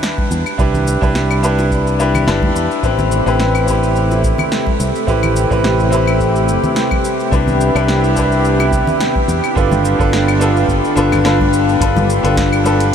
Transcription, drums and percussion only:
0.03 snare, shaker
0.18 kick, high conga
0.31 shaker
0.46 claves, shaker
0.59 kick, shaker
0.74 low conga, shaker
0.87 shaker
1.02 kick, shaker
1.15 snare, shaker
1.31 claves, shaker
1.44 shaker
1.59 high bongo, shaker
1.71 kick, shaker
1.87 shaker
2.00 shaker
2.14 low conga, claves, shaker
2.28 snare, shaker
2.42 kick, high conga
2.56 shaker
2.71 shaker
2.83 kick, shaker
2.99 low conga, shaker
3.12 shaker
3.27 shaker
3.40 snare, shaker
3.55 claves, shaker
3.68 kick, shaker
3.83 shaker
3.96 shaker
4.11 high bongo, shaker
4.24 kick, shaker
4.38 low conga, claves, shaker
4.52 snare, shaker
4.67 kick, high conga
4.80 shaker
4.95 shaker
5.08 kick, shaker
5.23 low conga, claves, shaker
5.36 shaker
5.51 kick, shaker
5.64 snare, shaker
5.80 shaker
5.92 shaker
6.07 claves, shaker
6.20 kick, shaker
6.36 shaker
6.48 shaker
6.64 low conga, shaker
6.76 snare, shaker
6.91 kick, high conga, claves
7.05 shaker
7.20 shaker
7.32 kick, shaker
7.48 low conga, shaker
7.61 shaker
7.76 claves, shaker
7.88 snare, shaker
8.04 shaker
8.16 kick, shaker
8.32 shaker
8.45 shaker
8.60 high bongo, claves, shaker
8.72 kick, shaker
8.87 low conga, shaker
9.01 snare, shaker
9.16 kick, high conga
9.29 shaker
9.44 claves, shaker
9.56 kick, shaker
9.71 high conga, low conga, shaker
9.85 shaker
10.00 kick, shaker
10.13 snare, shaker
10.28 claves, shaker
10.41 shaker
10.56 shaker
10.69 kick, shaker
10.84 shaker
10.97 high bongo, shaker
11.12 snare, low conga, claves, shaker
11.25 snare, shaker
11.40 kick, high conga
11.53 shaker
11.69 shaker
11.81 kick, closed hi-hat, shaker
11.96 high conga, low conga, shaker
12.10 shaker
12.25 closed hi-hat, shaker
12.37 kick, snare, closed hi-hat, shaker
12.53 claves, shaker
12.65 high conga, shaker
12.80 closed hi-hat, shaker

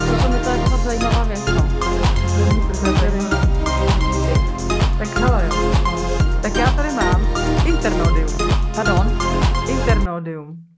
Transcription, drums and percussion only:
0.09 closed hi-hat, shaker
0.20 kick, clap, closed hi-hat, shaker
0.32 closed hi-hat, shaker
0.43 open hi-hat, shaker
0.55 closed hi-hat, shaker
0.66 kick, closed hi-hat, crash, shaker
0.78 closed hi-hat, shaker
0.89 open hi-hat, shaker
1.01 shaker
1.12 kick, clap, closed hi-hat, shaker
1.24 closed hi-hat
1.35 open hi-hat, shaker
1.47 closed hi-hat, shaker
1.58 kick, closed hi-hat, shaker
1.70 closed hi-hat
1.81 open hi-hat, high woodblock, shaker
1.93 closed hi-hat, shaker
2.04 kick, clap, closed hi-hat, shaker
2.16 closed hi-hat, shaker
2.28 open hi-hat, shaker
2.39 open hi-hat, shaker
2.51 kick, closed hi-hat, shaker
2.62 closed hi-hat, shaker
2.74 open hi-hat, shaker
2.85 closed hi-hat, shaker
2.97 kick, clap, closed hi-hat, shaker
3.08 open hi-hat
3.20 open hi-hat, shaker
3.31 closed hi-hat, shaker
3.43 kick, closed hi-hat, shaker
3.55 closed hi-hat
3.66 open hi-hat, high woodblock, shaker
3.78 closed hi-hat, shaker
3.89 kick, clap, closed hi-hat, shaker
4.01 closed hi-hat, shaker
4.12 open hi-hat, shaker
4.24 closed hi-hat, shaker
4.35 kick, closed hi-hat, shaker
4.47 closed hi-hat, shaker
4.58 open hi-hat, shaker
4.71 shaker
4.81 kick, clap, closed hi-hat, shaker
4.93 closed hi-hat
5.05 open hi-hat, shaker
5.17 shaker
5.28 kick, closed hi-hat, shaker
5.39 closed hi-hat
5.51 open hi-hat, high woodblock, shaker
5.62 closed hi-hat, shaker
5.74 kick, clap, closed hi-hat, shaker
5.86 closed hi-hat, shaker
5.97 open hi-hat, shaker
6.09 open hi-hat, shaker
6.20 kick, closed hi-hat, shaker
6.32 closed hi-hat, shaker
6.43 open hi-hat, shaker
6.55 closed hi-hat, shaker
6.66 kick, clap, closed hi-hat, shaker
6.78 open hi-hat, shaker
6.89 open hi-hat, shaker
7.01 shaker
7.12 kick, closed hi-hat, shaker
7.24 closed hi-hat
7.35 open hi-hat, high woodblock, shaker
7.47 closed hi-hat, shaker
7.58 kick, clap, closed hi-hat, shaker
7.70 closed hi-hat, shaker
7.82 open hi-hat, shaker
7.93 closed hi-hat, shaker
8.05 kick, closed hi-hat, shaker
8.16 closed hi-hat, shaker
8.28 open hi-hat, shaker
8.40 shaker
8.51 kick, clap, closed hi-hat, shaker
8.62 closed hi-hat
8.74 open hi-hat, shaker
8.85 closed hi-hat, shaker
8.97 kick, closed hi-hat, shaker
9.09 closed hi-hat
9.20 open hi-hat, high woodblock, shaker
9.32 closed hi-hat, shaker
9.43 kick, clap, closed hi-hat, shaker
9.55 closed hi-hat, shaker
9.66 open hi-hat, shaker
9.78 open hi-hat, shaker
9.89 kick, closed hi-hat, shaker
10.01 closed hi-hat, shaker

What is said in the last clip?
Přišlo mi to jako fakt zajímavá věc, no. Takže to je můj první, to je tady, můj první tip. Tak hele jo. No. Tak já tady mám internodium. Pardon? Internodium.